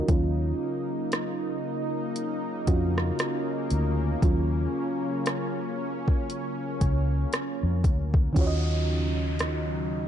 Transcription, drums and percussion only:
0, 0, Header, 1, 2, 480
1, 0, Start_track
1, 0, Key_signature, -6, "minor"
1, 0, Tempo, 1034483
1, 39, Time_signature, 4, 2, 24, 8
1, 4673, End_track
2, 0, Start_track
2, 0, Title_t, "Drums"
2, 39, Note_on_c, 9, 42, 66
2, 40, Note_on_c, 9, 36, 109
2, 85, Note_off_c, 9, 42, 0
2, 86, Note_off_c, 9, 36, 0
2, 519, Note_on_c, 9, 42, 59
2, 525, Note_on_c, 9, 37, 104
2, 565, Note_off_c, 9, 42, 0
2, 571, Note_off_c, 9, 37, 0
2, 1001, Note_on_c, 9, 42, 62
2, 1048, Note_off_c, 9, 42, 0
2, 1240, Note_on_c, 9, 42, 74
2, 1241, Note_on_c, 9, 36, 83
2, 1287, Note_off_c, 9, 36, 0
2, 1287, Note_off_c, 9, 42, 0
2, 1382, Note_on_c, 9, 37, 92
2, 1428, Note_off_c, 9, 37, 0
2, 1480, Note_on_c, 9, 42, 71
2, 1484, Note_on_c, 9, 37, 106
2, 1526, Note_off_c, 9, 42, 0
2, 1531, Note_off_c, 9, 37, 0
2, 1719, Note_on_c, 9, 42, 63
2, 1765, Note_off_c, 9, 42, 0
2, 1960, Note_on_c, 9, 36, 110
2, 1961, Note_on_c, 9, 42, 64
2, 2006, Note_off_c, 9, 36, 0
2, 2007, Note_off_c, 9, 42, 0
2, 2440, Note_on_c, 9, 42, 62
2, 2446, Note_on_c, 9, 37, 107
2, 2486, Note_off_c, 9, 42, 0
2, 2492, Note_off_c, 9, 37, 0
2, 2820, Note_on_c, 9, 36, 82
2, 2866, Note_off_c, 9, 36, 0
2, 2922, Note_on_c, 9, 42, 59
2, 2968, Note_off_c, 9, 42, 0
2, 3161, Note_on_c, 9, 36, 81
2, 3161, Note_on_c, 9, 42, 72
2, 3207, Note_off_c, 9, 36, 0
2, 3207, Note_off_c, 9, 42, 0
2, 3399, Note_on_c, 9, 42, 70
2, 3404, Note_on_c, 9, 37, 110
2, 3446, Note_off_c, 9, 42, 0
2, 3450, Note_off_c, 9, 37, 0
2, 3638, Note_on_c, 9, 36, 96
2, 3639, Note_on_c, 9, 42, 61
2, 3685, Note_off_c, 9, 36, 0
2, 3686, Note_off_c, 9, 42, 0
2, 3776, Note_on_c, 9, 36, 95
2, 3823, Note_off_c, 9, 36, 0
2, 3879, Note_on_c, 9, 36, 99
2, 3880, Note_on_c, 9, 42, 62
2, 3926, Note_off_c, 9, 36, 0
2, 3927, Note_off_c, 9, 42, 0
2, 4358, Note_on_c, 9, 42, 60
2, 4364, Note_on_c, 9, 37, 101
2, 4405, Note_off_c, 9, 42, 0
2, 4410, Note_off_c, 9, 37, 0
2, 4673, End_track
0, 0, End_of_file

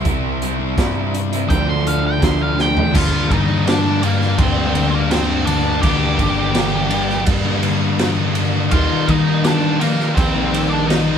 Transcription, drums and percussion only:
0, 0, Header, 1, 2, 480
1, 0, Start_track
1, 0, Key_signature, -2, "minor"
1, 0, Tempo, 722892
1, 33, Time_signature, 4, 2, 24, 8
1, 7421, End_track
2, 0, Start_track
2, 0, Title_t, "Drums"
2, 33, Note_on_c, 9, 42, 79
2, 35, Note_on_c, 9, 36, 123
2, 100, Note_off_c, 9, 42, 0
2, 101, Note_off_c, 9, 36, 0
2, 278, Note_on_c, 9, 42, 71
2, 345, Note_off_c, 9, 42, 0
2, 516, Note_on_c, 9, 36, 117
2, 516, Note_on_c, 9, 42, 80
2, 520, Note_on_c, 9, 38, 117
2, 582, Note_off_c, 9, 36, 0
2, 583, Note_off_c, 9, 42, 0
2, 586, Note_off_c, 9, 38, 0
2, 760, Note_on_c, 9, 42, 78
2, 826, Note_off_c, 9, 42, 0
2, 882, Note_on_c, 9, 42, 77
2, 948, Note_off_c, 9, 42, 0
2, 997, Note_on_c, 9, 36, 116
2, 997, Note_on_c, 9, 42, 73
2, 1063, Note_off_c, 9, 36, 0
2, 1064, Note_off_c, 9, 42, 0
2, 1240, Note_on_c, 9, 42, 78
2, 1306, Note_off_c, 9, 42, 0
2, 1476, Note_on_c, 9, 36, 111
2, 1476, Note_on_c, 9, 42, 78
2, 1479, Note_on_c, 9, 38, 108
2, 1542, Note_off_c, 9, 36, 0
2, 1542, Note_off_c, 9, 42, 0
2, 1545, Note_off_c, 9, 38, 0
2, 1719, Note_on_c, 9, 38, 68
2, 1786, Note_off_c, 9, 38, 0
2, 1838, Note_on_c, 9, 43, 93
2, 1905, Note_off_c, 9, 43, 0
2, 1957, Note_on_c, 9, 36, 121
2, 1958, Note_on_c, 9, 49, 127
2, 2023, Note_off_c, 9, 36, 0
2, 2024, Note_off_c, 9, 49, 0
2, 2196, Note_on_c, 9, 36, 84
2, 2199, Note_on_c, 9, 51, 69
2, 2262, Note_off_c, 9, 36, 0
2, 2266, Note_off_c, 9, 51, 0
2, 2439, Note_on_c, 9, 51, 115
2, 2443, Note_on_c, 9, 38, 116
2, 2506, Note_off_c, 9, 51, 0
2, 2509, Note_off_c, 9, 38, 0
2, 2675, Note_on_c, 9, 51, 84
2, 2741, Note_off_c, 9, 51, 0
2, 2798, Note_on_c, 9, 38, 33
2, 2864, Note_off_c, 9, 38, 0
2, 2910, Note_on_c, 9, 51, 115
2, 2913, Note_on_c, 9, 36, 114
2, 2977, Note_off_c, 9, 51, 0
2, 2979, Note_off_c, 9, 36, 0
2, 3155, Note_on_c, 9, 51, 86
2, 3221, Note_off_c, 9, 51, 0
2, 3393, Note_on_c, 9, 51, 116
2, 3396, Note_on_c, 9, 38, 112
2, 3459, Note_off_c, 9, 51, 0
2, 3462, Note_off_c, 9, 38, 0
2, 3633, Note_on_c, 9, 51, 92
2, 3700, Note_off_c, 9, 51, 0
2, 3871, Note_on_c, 9, 36, 127
2, 3871, Note_on_c, 9, 51, 120
2, 3937, Note_off_c, 9, 36, 0
2, 3937, Note_off_c, 9, 51, 0
2, 4109, Note_on_c, 9, 36, 83
2, 4109, Note_on_c, 9, 51, 79
2, 4176, Note_off_c, 9, 36, 0
2, 4176, Note_off_c, 9, 51, 0
2, 4346, Note_on_c, 9, 51, 115
2, 4350, Note_on_c, 9, 38, 122
2, 4413, Note_off_c, 9, 51, 0
2, 4416, Note_off_c, 9, 38, 0
2, 4584, Note_on_c, 9, 51, 89
2, 4651, Note_off_c, 9, 51, 0
2, 4712, Note_on_c, 9, 38, 32
2, 4778, Note_off_c, 9, 38, 0
2, 4823, Note_on_c, 9, 51, 122
2, 4828, Note_on_c, 9, 36, 117
2, 4889, Note_off_c, 9, 51, 0
2, 4895, Note_off_c, 9, 36, 0
2, 5065, Note_on_c, 9, 51, 83
2, 5131, Note_off_c, 9, 51, 0
2, 5306, Note_on_c, 9, 51, 108
2, 5309, Note_on_c, 9, 38, 116
2, 5372, Note_off_c, 9, 51, 0
2, 5376, Note_off_c, 9, 38, 0
2, 5545, Note_on_c, 9, 51, 84
2, 5611, Note_off_c, 9, 51, 0
2, 5785, Note_on_c, 9, 51, 116
2, 5791, Note_on_c, 9, 36, 125
2, 5851, Note_off_c, 9, 51, 0
2, 5857, Note_off_c, 9, 36, 0
2, 6032, Note_on_c, 9, 36, 80
2, 6032, Note_on_c, 9, 51, 74
2, 6098, Note_off_c, 9, 36, 0
2, 6098, Note_off_c, 9, 51, 0
2, 6270, Note_on_c, 9, 51, 112
2, 6274, Note_on_c, 9, 38, 125
2, 6337, Note_off_c, 9, 51, 0
2, 6340, Note_off_c, 9, 38, 0
2, 6515, Note_on_c, 9, 51, 84
2, 6581, Note_off_c, 9, 51, 0
2, 6639, Note_on_c, 9, 38, 35
2, 6706, Note_off_c, 9, 38, 0
2, 6755, Note_on_c, 9, 36, 114
2, 6755, Note_on_c, 9, 51, 107
2, 6821, Note_off_c, 9, 36, 0
2, 6822, Note_off_c, 9, 51, 0
2, 7000, Note_on_c, 9, 51, 94
2, 7067, Note_off_c, 9, 51, 0
2, 7238, Note_on_c, 9, 51, 110
2, 7242, Note_on_c, 9, 38, 115
2, 7305, Note_off_c, 9, 51, 0
2, 7308, Note_off_c, 9, 38, 0
2, 7421, End_track
0, 0, End_of_file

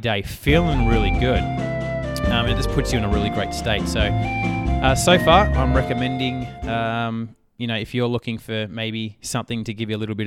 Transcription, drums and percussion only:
0, 0, Header, 1, 2, 480
1, 0, Start_track
1, 0, Key_signature, -1, "major"
1, 0, Tempo, 438276
1, 529, Time_signature, 4, 2, 24, 8
1, 10691, End_track
2, 0, Start_track
2, 0, Title_t, "Drums"
2, 524, Note_on_c, 9, 36, 48
2, 528, Note_on_c, 9, 38, 22
2, 633, Note_off_c, 9, 36, 0
2, 638, Note_off_c, 9, 38, 0
2, 762, Note_on_c, 9, 38, 21
2, 872, Note_off_c, 9, 38, 0
2, 999, Note_on_c, 9, 37, 60
2, 999, Note_on_c, 9, 38, 23
2, 1108, Note_off_c, 9, 37, 0
2, 1108, Note_off_c, 9, 38, 0
2, 1238, Note_on_c, 9, 38, 21
2, 1243, Note_on_c, 9, 36, 21
2, 1347, Note_off_c, 9, 38, 0
2, 1352, Note_off_c, 9, 36, 0
2, 1478, Note_on_c, 9, 38, 22
2, 1482, Note_on_c, 9, 36, 51
2, 1588, Note_off_c, 9, 38, 0
2, 1591, Note_off_c, 9, 36, 0
2, 1724, Note_on_c, 9, 37, 51
2, 1724, Note_on_c, 9, 38, 23
2, 1833, Note_off_c, 9, 37, 0
2, 1833, Note_off_c, 9, 38, 0
2, 1966, Note_on_c, 9, 38, 22
2, 2076, Note_off_c, 9, 38, 0
2, 2207, Note_on_c, 9, 36, 21
2, 2208, Note_on_c, 9, 38, 21
2, 2316, Note_off_c, 9, 36, 0
2, 2317, Note_off_c, 9, 38, 0
2, 2448, Note_on_c, 9, 37, 49
2, 2448, Note_on_c, 9, 38, 23
2, 2449, Note_on_c, 9, 36, 51
2, 2558, Note_off_c, 9, 36, 0
2, 2558, Note_off_c, 9, 37, 0
2, 2558, Note_off_c, 9, 38, 0
2, 2691, Note_on_c, 9, 38, 22
2, 2800, Note_off_c, 9, 38, 0
2, 2927, Note_on_c, 9, 38, 24
2, 3036, Note_off_c, 9, 38, 0
2, 3164, Note_on_c, 9, 38, 22
2, 3170, Note_on_c, 9, 36, 21
2, 3273, Note_off_c, 9, 38, 0
2, 3279, Note_off_c, 9, 36, 0
2, 3411, Note_on_c, 9, 37, 54
2, 3411, Note_on_c, 9, 38, 23
2, 3412, Note_on_c, 9, 36, 55
2, 3521, Note_off_c, 9, 36, 0
2, 3521, Note_off_c, 9, 37, 0
2, 3521, Note_off_c, 9, 38, 0
2, 3654, Note_on_c, 9, 38, 22
2, 3763, Note_off_c, 9, 38, 0
2, 3896, Note_on_c, 9, 38, 23
2, 4005, Note_off_c, 9, 38, 0
2, 4134, Note_on_c, 9, 36, 23
2, 4136, Note_on_c, 9, 37, 53
2, 4136, Note_on_c, 9, 38, 20
2, 4244, Note_off_c, 9, 36, 0
2, 4245, Note_off_c, 9, 37, 0
2, 4245, Note_off_c, 9, 38, 0
2, 4368, Note_on_c, 9, 38, 21
2, 4373, Note_on_c, 9, 36, 52
2, 4477, Note_off_c, 9, 38, 0
2, 4483, Note_off_c, 9, 36, 0
2, 4614, Note_on_c, 9, 38, 21
2, 4723, Note_off_c, 9, 38, 0
2, 4851, Note_on_c, 9, 37, 61
2, 4851, Note_on_c, 9, 38, 23
2, 4961, Note_off_c, 9, 37, 0
2, 4961, Note_off_c, 9, 38, 0
2, 5092, Note_on_c, 9, 38, 20
2, 5093, Note_on_c, 9, 36, 22
2, 5201, Note_off_c, 9, 38, 0
2, 5203, Note_off_c, 9, 36, 0
2, 5333, Note_on_c, 9, 38, 21
2, 5334, Note_on_c, 9, 36, 53
2, 5442, Note_off_c, 9, 38, 0
2, 5443, Note_off_c, 9, 36, 0
2, 5573, Note_on_c, 9, 37, 52
2, 5573, Note_on_c, 9, 38, 23
2, 5683, Note_off_c, 9, 37, 0
2, 5683, Note_off_c, 9, 38, 0
2, 5810, Note_on_c, 9, 38, 22
2, 5920, Note_off_c, 9, 38, 0
2, 6050, Note_on_c, 9, 38, 22
2, 6052, Note_on_c, 9, 36, 22
2, 6160, Note_off_c, 9, 38, 0
2, 6161, Note_off_c, 9, 36, 0
2, 6289, Note_on_c, 9, 37, 55
2, 6289, Note_on_c, 9, 38, 20
2, 6292, Note_on_c, 9, 36, 55
2, 6398, Note_off_c, 9, 37, 0
2, 6398, Note_off_c, 9, 38, 0
2, 6402, Note_off_c, 9, 36, 0
2, 6533, Note_on_c, 9, 38, 21
2, 6643, Note_off_c, 9, 38, 0
2, 6772, Note_on_c, 9, 38, 24
2, 6881, Note_off_c, 9, 38, 0
2, 7011, Note_on_c, 9, 36, 22
2, 7011, Note_on_c, 9, 38, 22
2, 7121, Note_off_c, 9, 36, 0
2, 7121, Note_off_c, 9, 38, 0
2, 7251, Note_on_c, 9, 36, 57
2, 7255, Note_on_c, 9, 37, 53
2, 7255, Note_on_c, 9, 38, 20
2, 7361, Note_off_c, 9, 36, 0
2, 7365, Note_off_c, 9, 37, 0
2, 7365, Note_off_c, 9, 38, 0
2, 7492, Note_on_c, 9, 38, 22
2, 7602, Note_off_c, 9, 38, 0
2, 7722, Note_on_c, 9, 38, 24
2, 7831, Note_off_c, 9, 38, 0
2, 7967, Note_on_c, 9, 37, 57
2, 7967, Note_on_c, 9, 38, 23
2, 7968, Note_on_c, 9, 36, 22
2, 8077, Note_off_c, 9, 36, 0
2, 8077, Note_off_c, 9, 37, 0
2, 8077, Note_off_c, 9, 38, 0
2, 10691, End_track
0, 0, End_of_file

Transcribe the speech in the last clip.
day feeling really good. Um, and it just puts you in a really great state. So, uh, so far, I'm recommending. Um, you know, if you're looking for maybe something to give you a little bit